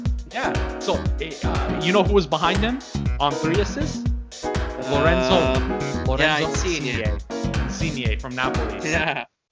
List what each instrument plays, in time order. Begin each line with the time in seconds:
0.06 kick, closed hi-hat
0.19 closed hi-hat
0.31 open hi-hat
0.43 grand piano A#3 C#4 D#4 F#4, muted slap bass stroke, closed hi-hat
0.55 slap bass D#2, kick, clap, closed hi-hat
0.69 closed hi-hat
0.81 open hi-hat
0.94 slap bass D#2, closed hi-hat, low conga
1.06 kick, closed hi-hat
1.18 closed hi-hat
1.31 open hi-hat
1.43 slap bass D#2, grand piano A#3 C#4 D#4 F#4, kick, high conga, low conga
1.55 grand piano A#3 C#4 D#4 F#4, kick, clap, closed hi-hat
1.68 slap bass A#1, grand piano A#3 C#4 D#4 F#4, high conga, low conga
1.81 open hi-hat
1.94 closed hi-hat, high conga
2.05 kick, closed hi-hat
2.32 open hi-hat
2.44 grand piano B3 D#4 E4 G#4, muted slap bass stroke, open hi-hat
2.55 slap bass C#2, kick, clap, closed hi-hat
2.69 closed hi-hat
2.81 open hi-hat
2.94 slap bass C#2, closed hi-hat
3.06 slap bass B2, kick, closed hi-hat
3.20 closed hi-hat
3.30 grand piano B3 D#4 E4 A#4, open hi-hat
3.44 slap bass C#3, closed hi-hat, high conga, low conga
3.55 slap bass G#2, kick, clap, closed hi-hat
3.69 high conga, low conga
3.80 slap bass E1, open hi-hat
3.94 closed hi-hat, high conga
4.06 kick, closed hi-hat
4.32 open hi-hat
4.43 grand piano B3 D#4 F#4 G#4, muted slap bass stroke, closed hi-hat
4.55 slap bass E2, kick, clap, closed hi-hat
4.70 closed hi-hat
4.82 open hi-hat
4.94 slap bass E2, closed hi-hat
5.06 kick, closed hi-hat
5.20 closed hi-hat
5.30 slap bass B1, grand piano B3 D#4 F#4 G#4, open hi-hat
5.44 kick, closed hi-hat, high conga, low conga
5.55 slap bass E2, kick, clap, closed hi-hat
5.68 grand piano B3 D#4 F#4 G#4, high conga, low conga
5.80 slap bass C#3, open hi-hat
5.94 slap bass E2, closed hi-hat, high conga
6.05 kick, closed hi-hat
6.30 open hi-hat
6.43 grand piano A#3 C#4 E4 G#4, muted slap bass stroke, open hi-hat
6.55 slap bass F#2, kick, clap, closed hi-hat
6.69 closed hi-hat
6.80 open hi-hat
6.94 slap bass F#2, closed hi-hat
7.05 slap bass E2, kick, closed hi-hat
7.19 closed hi-hat
7.30 grand piano A#3 C#4 E4 A#4, open hi-hat
7.43 slap bass F#1, closed hi-hat, high conga, low conga
7.54 slap bass C#2, kick, clap, closed hi-hat
7.69 high conga, low conga
7.79 slap bass F#1, open hi-hat
7.94 closed hi-hat, high conga
8.05 kick, closed hi-hat
8.19 closed hi-hat
8.31 open hi-hat
8.43 grand piano A#3 C#4 D#4 F#4, muted slap bass stroke, closed hi-hat
8.55 slap bass D#2, kick, clap, closed hi-hat
8.70 closed hi-hat
8.81 open hi-hat
8.94 slap bass D#2, closed hi-hat, low conga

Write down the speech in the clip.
Yeah. So, uh, you know who was behind him on three assists? Lorenzo Um, Lorenzo Insigne. Insigne. Insigne from Napoli. yeah.